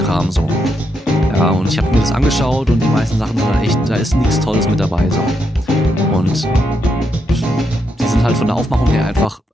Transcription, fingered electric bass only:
0, 0, Header, 1, 2, 480
1, 0, Start_track
1, 0, Tempo, 578035
1, 1612, Time_signature, 4, 2, 24, 8
1, 7681, End_track
2, 0, Start_track
2, 0, Title_t, "Fingered electric bass"
2, 0, Program_c, 0, 33
2, 0, Note_on_c, 0, 32, 83
2, 156, Note_off_c, 0, 32, 0
2, 305, Note_on_c, 0, 44, 77
2, 529, Note_off_c, 0, 44, 0
2, 555, Note_on_c, 0, 32, 80
2, 775, Note_off_c, 0, 32, 0
2, 908, Note_on_c, 0, 44, 83
2, 1249, Note_off_c, 0, 44, 0
2, 1279, Note_on_c, 0, 44, 90
2, 1373, Note_off_c, 0, 44, 0
2, 1502, Note_on_c, 0, 41, 77
2, 1604, Note_off_c, 0, 41, 0
2, 1610, Note_on_c, 0, 34, 93
2, 1835, Note_off_c, 0, 34, 0
2, 1849, Note_on_c, 0, 34, 85
2, 2075, Note_off_c, 0, 34, 0
2, 2223, Note_on_c, 0, 46, 79
2, 2448, Note_off_c, 0, 46, 0
2, 2470, Note_on_c, 0, 34, 77
2, 2691, Note_off_c, 0, 34, 0
2, 2827, Note_on_c, 0, 46, 80
2, 3168, Note_off_c, 0, 46, 0
2, 3193, Note_on_c, 0, 46, 93
2, 3289, Note_off_c, 0, 46, 0
2, 3422, Note_on_c, 0, 34, 77
2, 3523, Note_off_c, 0, 34, 0
2, 3531, Note_on_c, 0, 32, 97
2, 3755, Note_off_c, 0, 32, 0
2, 3781, Note_on_c, 0, 32, 86
2, 4000, Note_off_c, 0, 32, 0
2, 4140, Note_on_c, 0, 44, 76
2, 4366, Note_off_c, 0, 44, 0
2, 4390, Note_on_c, 0, 32, 79
2, 4611, Note_off_c, 0, 32, 0
2, 4728, Note_on_c, 0, 44, 79
2, 5077, Note_off_c, 0, 44, 0
2, 5104, Note_on_c, 0, 44, 88
2, 5204, Note_off_c, 0, 44, 0
2, 5347, Note_on_c, 0, 32, 75
2, 5443, Note_off_c, 0, 32, 0
2, 5448, Note_on_c, 0, 34, 99
2, 5673, Note_off_c, 0, 34, 0
2, 5687, Note_on_c, 0, 34, 84
2, 5913, Note_off_c, 0, 34, 0
2, 6058, Note_on_c, 0, 46, 80
2, 6284, Note_off_c, 0, 46, 0
2, 6300, Note_on_c, 0, 34, 75
2, 6526, Note_off_c, 0, 34, 0
2, 6656, Note_on_c, 0, 46, 84
2, 7002, Note_off_c, 0, 46, 0
2, 7031, Note_on_c, 0, 46, 94
2, 7127, Note_off_c, 0, 46, 0
2, 7255, Note_on_c, 0, 34, 76
2, 7359, Note_off_c, 0, 34, 0
2, 7364, Note_on_c, 0, 32, 100
2, 7592, Note_off_c, 0, 32, 0
2, 7601, Note_on_c, 0, 32, 82
2, 7681, Note_off_c, 0, 32, 0
2, 7681, End_track
0, 0, End_of_file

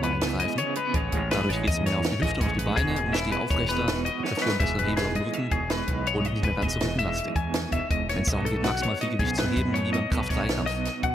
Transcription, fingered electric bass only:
0, 0, Header, 1, 2, 480
1, 0, Start_track
1, 0, Key_signature, 4, "major"
1, 0, Tempo, 366524
1, 1238, Time_signature, 5, 2, 24, 8
1, 14589, End_track
2, 0, Start_track
2, 0, Title_t, "Fingered electric bass"
2, 0, Program_c, 0, 33
2, 0, Note_on_c, 0, 37, 82
2, 551, Note_off_c, 0, 37, 0
2, 1240, Note_on_c, 0, 33, 97
2, 1426, Note_off_c, 0, 33, 0
2, 1476, Note_on_c, 0, 33, 100
2, 1851, Note_off_c, 0, 33, 0
2, 1953, Note_on_c, 0, 33, 97
2, 2141, Note_off_c, 0, 33, 0
2, 2195, Note_on_c, 0, 40, 96
2, 2757, Note_off_c, 0, 40, 0
2, 2918, Note_on_c, 0, 33, 94
2, 3103, Note_off_c, 0, 33, 0
2, 3156, Note_on_c, 0, 33, 82
2, 3529, Note_off_c, 0, 33, 0
2, 3635, Note_on_c, 0, 28, 90
2, 4383, Note_off_c, 0, 28, 0
2, 4593, Note_on_c, 0, 28, 82
2, 5341, Note_off_c, 0, 28, 0
2, 6026, Note_on_c, 0, 28, 85
2, 6777, Note_off_c, 0, 28, 0
2, 7221, Note_on_c, 0, 28, 87
2, 7599, Note_off_c, 0, 28, 0
2, 7706, Note_on_c, 0, 35, 83
2, 8270, Note_off_c, 0, 35, 0
2, 8421, Note_on_c, 0, 28, 90
2, 8611, Note_off_c, 0, 28, 0
2, 8672, Note_on_c, 0, 28, 81
2, 9424, Note_off_c, 0, 28, 0
2, 9633, Note_on_c, 0, 40, 85
2, 10008, Note_off_c, 0, 40, 0
2, 10114, Note_on_c, 0, 28, 80
2, 10207, Note_off_c, 0, 28, 0
2, 10352, Note_on_c, 0, 28, 86
2, 10729, Note_off_c, 0, 28, 0
2, 10831, Note_on_c, 0, 35, 89
2, 11586, Note_off_c, 0, 35, 0
2, 12037, Note_on_c, 0, 35, 79
2, 12414, Note_off_c, 0, 35, 0
2, 12529, Note_on_c, 0, 42, 85
2, 13091, Note_off_c, 0, 42, 0
2, 13246, Note_on_c, 0, 35, 90
2, 13433, Note_off_c, 0, 35, 0
2, 13494, Note_on_c, 0, 35, 83
2, 14244, Note_off_c, 0, 35, 0
2, 14454, Note_on_c, 0, 47, 83
2, 14589, Note_off_c, 0, 47, 0
2, 14589, End_track
0, 0, End_of_file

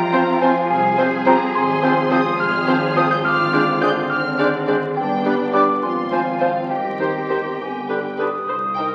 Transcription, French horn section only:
0, 0, Header, 1, 2, 480
1, 0, Start_track
1, 0, Tempo, 569260
1, 1305, Time_signature, 6, 3, 24, 8
1, 4672, Tempo, 587084
1, 7457, End_track
2, 0, Start_track
2, 0, Title_t, "French horn section"
2, 0, Program_c, 0, 60
2, 0, Note_on_c, 0, 53, 84
2, 0, Note_on_c, 0, 60, 75
2, 1160, Note_off_c, 0, 53, 0
2, 1160, Note_off_c, 0, 60, 0
2, 1303, Note_on_c, 0, 53, 86
2, 1303, Note_on_c, 0, 60, 86
2, 2707, Note_off_c, 0, 53, 0
2, 2736, Note_on_c, 0, 50, 77
2, 4150, Note_off_c, 0, 60, 0
2, 4191, Note_on_c, 0, 59, 66
2, 4894, Note_off_c, 0, 59, 0
2, 4902, Note_off_c, 0, 50, 0
2, 4907, Note_on_c, 0, 53, 52
2, 4911, Note_on_c, 0, 60, 64
2, 5611, Note_off_c, 0, 53, 0
2, 5626, Note_on_c, 0, 51, 46
2, 6350, Note_off_c, 0, 51, 0
2, 6351, Note_on_c, 0, 59, 44
2, 6352, Note_off_c, 0, 60, 0
2, 6352, Note_on_c, 0, 50, 39
2, 6831, Note_off_c, 0, 50, 0
2, 6840, Note_off_c, 0, 59, 0
2, 7457, End_track
0, 0, End_of_file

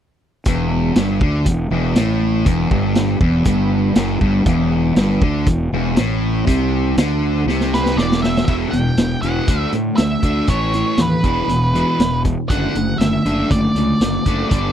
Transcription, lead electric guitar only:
0, 0, Header, 1, 2, 480
1, 0, Start_track
1, 0, Tempo, 501672
1, 441, Time_signature, 4, 2, 24, 8
1, 14085, End_track
2, 0, Start_track
2, 0, Title_t, "Lead electric guitar"
2, 0, Program_c, 0, 29
2, 7406, Note_on_c, 0, 71, 72
2, 7629, Note_on_c, 0, 74, 71
2, 7647, Note_off_c, 0, 71, 0
2, 7864, Note_off_c, 0, 74, 0
2, 7868, Note_on_c, 0, 76, 70
2, 8078, Note_off_c, 0, 76, 0
2, 8090, Note_on_c, 0, 76, 90
2, 8158, Note_off_c, 0, 76, 0
2, 8335, Note_on_c, 0, 79, 93
2, 8818, Note_off_c, 0, 79, 0
2, 8822, Note_on_c, 0, 78, 77
2, 9274, Note_off_c, 0, 78, 0
2, 9535, Note_on_c, 0, 76, 75
2, 9991, Note_off_c, 0, 76, 0
2, 10041, Note_on_c, 0, 73, 92
2, 10529, Note_on_c, 0, 71, 67
2, 10533, Note_off_c, 0, 73, 0
2, 11686, Note_off_c, 0, 71, 0
2, 11952, Note_on_c, 0, 78, 112
2, 12422, Note_on_c, 0, 76, 82
2, 12451, Note_off_c, 0, 78, 0
2, 12926, Note_off_c, 0, 76, 0
2, 12930, Note_on_c, 0, 74, 82
2, 13857, Note_off_c, 0, 74, 0
2, 13869, Note_on_c, 0, 74, 82
2, 14085, Note_off_c, 0, 74, 0
2, 14085, End_track
0, 0, End_of_file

